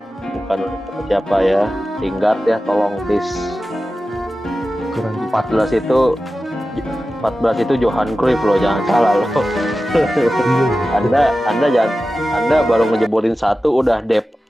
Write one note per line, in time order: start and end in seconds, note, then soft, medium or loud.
0.00 0.13 A#2 soft
0.00 0.11 C4 medium
0.10 0.22 C#4 soft
0.21 0.29 A#3 medium
0.21 0.41 A#3 medium
0.21 0.41 C4 soft
0.21 0.41 C#4 soft
0.21 0.41 F4 soft
0.32 0.39 A3 soft
0.39 0.57 A#3 soft
0.57 0.76 A#3 soft
0.57 0.65 C4 medium
0.57 0.76 C4 soft
0.57 0.75 C#4 soft
0.57 0.76 F4 medium
0.66 0.73 C#4 soft
0.72 0.93 C4 medium
0.90 1.19 D#3 medium
0.90 1.06 C#4 medium
1.08 1.16 C#4 medium
1.25 1.45 F#3 medium
1.25 1.46 A#3 soft
1.25 1.45 C#4 soft
1.25 1.38 D#4 medium
1.25 1.46 D#4 soft
1.37 1.51 F4 medium
1.48 1.62 F#4 medium
1.60 1.80 F#3 medium
1.60 1.80 A#3 soft
1.60 1.80 C#4 soft
1.60 1.97 D#4 medium
1.60 1.80 D#4 soft
1.95 2.23 C3 medium
1.95 2.00 C4 medium
2.04 2.17 C#4 medium
2.18 2.31 D#4 medium
2.31 2.50 F#3 medium
2.31 2.50 A#3 soft
2.31 2.68 C4 medium
2.31 2.50 C4 medium
2.31 2.50 D#4 medium
2.65 2.84 F#3 soft
2.65 2.84 A#3 soft
2.65 2.84 C4 soft
2.65 2.95 D#4 medium
2.65 2.84 D#4 soft
2.97 3.03 F#4 medium
3.01 3.28 F2 soft
3.01 3.35 F4 medium
3.34 3.54 F3 soft
3.34 3.54 A3 soft
3.34 3.54 C4 soft
3.34 3.54 F4 soft
3.34 3.49 F4 medium
3.49 3.61 F#4 medium
3.59 3.72 A4 medium
3.70 3.90 F3 soft
3.70 3.90 A3 soft
3.70 3.90 C4 soft
3.70 3.91 D#4 medium
3.70 3.90 F4 soft
3.90 4.06 F4 medium
4.07 4.35 A#2 medium
4.07 4.27 F4 medium
4.26 4.44 A4 medium
4.44 4.63 F3 medium
4.44 4.62 A#3 soft
4.44 4.62 C4 soft
4.44 4.63 C#4 medium
4.44 4.63 A#4 medium
4.63 4.80 A4 medium
4.78 4.97 F3 soft
4.78 4.97 A#3 soft
4.78 4.97 C4 soft
4.78 4.97 C#4 soft
4.78 4.99 A#4 medium
4.98 5.15 F4 medium
5.14 5.40 C3 medium
5.14 5.33 F#4 medium
5.32 5.50 F4 medium
5.49 5.67 D#3 medium
5.49 5.67 F#3 soft
5.49 5.67 C4 soft
5.49 5.82 D#4 medium
5.49 5.67 D#4 medium
5.83 6.01 D#3 soft
5.83 6.01 F#3 soft
5.83 6.01 C4 soft
5.83 6.01 D#4 soft
6.17 6.43 F2 medium
6.17 6.30 C4 medium
6.31 6.42 C#4 medium
6.42 6.53 D#4 medium
6.51 6.69 D#3 soft
6.51 6.69 F3 soft
6.51 6.69 A3 soft
6.51 6.69 C4 medium
6.51 6.84 C4 medium
6.85 7.03 D#3 soft
6.85 7.03 F3 soft
6.85 7.03 A3 soft
6.85 7.03 C4 soft
6.85 7.09 C#4 medium
7.09 7.20 C4 medium
7.19 7.45 A#2 medium
7.19 8.04 A#3 medium
7.52 7.71 C#3 medium
7.52 7.71 F3 soft
7.52 7.72 A#3 soft
7.52 7.71 C4 medium
7.88 8.07 C#3 medium
7.88 8.07 F3 soft
7.88 8.07 A#3 soft
7.88 8.07 C4 medium
8.24 8.49 D#3 medium
8.24 8.72 F#4 medium
8.24 8.77 A#4 medium
8.56 8.74 F3 medium
8.56 8.74 F#3 medium
8.56 8.74 A#3 medium
8.56 8.74 D#4 medium
8.76 8.90 F4 medium
8.76 8.90 G#4 medium
8.90 9.08 F3 soft
8.90 9.08 F#3 soft
8.90 9.08 A#3 soft
8.90 9.08 D#4 medium
8.90 9.22 F#4 medium
8.90 9.24 A#4 medium
9.23 9.48 G#2 medium
9.23 9.32 G#4 medium
9.23 9.31 B4 medium
9.32 9.38 D5 medium
9.39 9.56 G#4 medium
9.39 9.57 B4 loud
9.55 9.72 F#3 medium
9.55 9.72 G#3 medium
9.55 9.73 B3 medium
9.55 9.72 D#4 medium
9.55 9.73 B4 medium
9.55 9.73 D5 medium
9.71 9.88 D#5 medium
9.75 9.88 B4 medium
9.87 10.05 F#3 medium
9.87 10.04 G#3 soft
9.87 10.05 B3 medium
9.87 10.05 D#4 medium
9.87 10.04 D#5 medium
9.87 10.05 F#5 loud
10.03 10.20 D5 medium
10.03 10.20 F5 medium
10.17 10.44 F2 medium
10.17 10.27 F4 medium
10.17 10.26 A#4 medium
10.25 10.33 B4 medium
10.30 10.66 F#4 medium
10.30 10.68 A#4 loud
10.52 10.69 F3 medium
10.52 10.69 G#3 medium
10.52 10.69 B3 medium
10.52 10.69 F4 medium
10.68 10.84 F4 medium
10.68 10.84 G#4 medium
10.82 11.01 F3 medium
10.82 11.01 G#3 medium
10.82 11.01 B3 medium
10.82 11.01 F4 medium
10.82 10.98 B4 medium
10.86 11.01 G#4 medium
11.00 11.07 B4 medium
11.04 11.11 G#4 medium
11.13 11.42 A#2 medium
11.13 11.67 D5 loud
11.18 11.64 A#4 medium
11.49 11.67 F3 medium
11.49 11.67 A#3 medium
11.49 11.67 D4 soft
11.49 11.67 F4 medium
11.64 11.81 D#5 medium
11.69 11.83 B4 medium
11.80 12.01 F3 medium
11.80 12.01 A#3 soft
11.80 12.00 F5 loud
11.84 12.01 D4 soft
11.84 12.01 F4 medium
11.84 12.00 D5 medium
11.97 12.15 A#5 medium
12.02 12.16 F#5 medium
12.14 12.41 D#3 medium
12.14 12.67 F5 loud
12.19 12.64 A#4 medium
12.49 12.66 F#3 medium
12.49 12.66 A#3 medium
12.49 12.67 D#4 medium
12.49 12.66 F4 medium
12.65 12.82 D#5 medium
12.71 12.84 B4 medium
12.81 12.98 F#3 medium
12.81 12.99 A#3 soft
12.81 12.98 D#4 soft
12.81 12.99 F4 medium
12.81 12.89 F5 medium
12.86 12.91 A#4 medium
12.93 13.07 F5 medium
12.93 12.98 F#5 medium
13.01 13.07 D5 medium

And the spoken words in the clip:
bukan oleh siapa ya. Lingard ya, tolong please. kurang 14 itu 14 itu Johan Cruyff loh, jangan salah loh. iya. Anda Anda jangan Anda baru ngejebolin satu udah dep